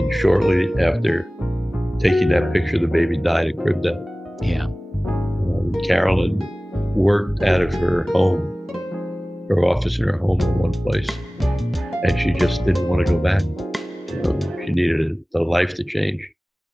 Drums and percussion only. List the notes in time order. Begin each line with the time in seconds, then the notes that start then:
10.40 kick, closed hi-hat
10.73 closed hi-hat
10.92 closed hi-hat
11.08 cross-stick, closed hi-hat
11.40 kick, closed hi-hat
11.59 closed hi-hat
11.74 kick, closed hi-hat
12.09 closed hi-hat
12.39 cross-stick, closed hi-hat
12.75 closed hi-hat
13.06 kick, closed hi-hat
13.39 closed hi-hat
13.59 closed hi-hat
13.74 cross-stick, closed hi-hat
14.08 closed hi-hat
14.24 kick, closed hi-hat
14.41 closed hi-hat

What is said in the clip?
And shortly after taking that picture, the baby died of crib death. yeah Um, Carolyn worked out of her home, her office in her home in one place, and she just didn't want to go back. Um, she needed a, the life to change,